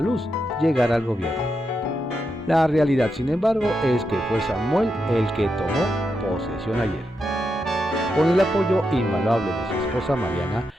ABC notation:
X:1
M:4/4
L:1/8
Q:"Swing" 1/4=134
K:F#m
V:1 name="Trumpet section"
z8 | z8 | [K:A] [EAcg]2 [EGca] [EGca] [DGBf] [CGAe]3 | [EBd=g] [D=GBe]2 [B,EGd] [B,EGc]3 z |
[Fcdg]2 [Fcda] [Fcda] [DAcf] [DAce]2 [DAcf] | [EB=c=g] [=C=GBe]2 [A,DFc]4 z |]
V:2 name="Grand piano"
[Aea] [Bb] [Aefa] z2 [FAcf] [Gceg] [FAcf] | [Gd^eg]2 z6 | [K:A] z [F,B,EG] z6 | z [A,D=GB]3 [B,EAc] z3 |
z3 [F,B,EA] z4 | [E,A,D=G] z2 [E,A,DF] z4 |]
V:3 name="Grand piano"
[G,A,E] z6 z | [^E,B,D]3 z [F,G,D] z3 | [K:A] z8 | z8 |
z8 | z8 |]
V:4 name="Saxophone section"
z3 [F,A,EG] z [F,A,EG]3 | z [D,B,C^E] z3 [=E,B,DG] z2 | [K:A] [E,A,CG] z2 [E,A,CG] z4 | z [E,B,D=G] z4 [C,=G,B,F] z |
z3 [D,A,CF]2 [D,FAc]3 | z3 [D,A,=CF]2 [D,A,CF]3 |]
V:5 name="Trombone section"
z8 | z8 | [K:A] [C,E,A,]2 [C,E,A,] [C,E,A,] F [A,CE]3 | [B,D=G] [=G,B,E]2 [G,B,D] [E,G,C]3 z |
[A,,C,G,]2 [C,F,A,] [C,F,A,] [A,CF] [A,DE]2 [A,CF] | [=CE=G] [=G,CE]2 [F,A,C]4 z |]
V:6 name="Upright bass" clef=bass
F,,2 G,, z A,,2 B,,2 | C,2 ^E,,2 =E,, z D,,2 | [K:A] A,,,2 B,,,2 (3C,, A,,, G,,, G,,,2 | E,,,2 =G,,,2 A,,,2 B,,,2 |
D,,2 E,,2 F,,2 G,,2 | A,,2 =G,,2 D,, z =C,,2 |]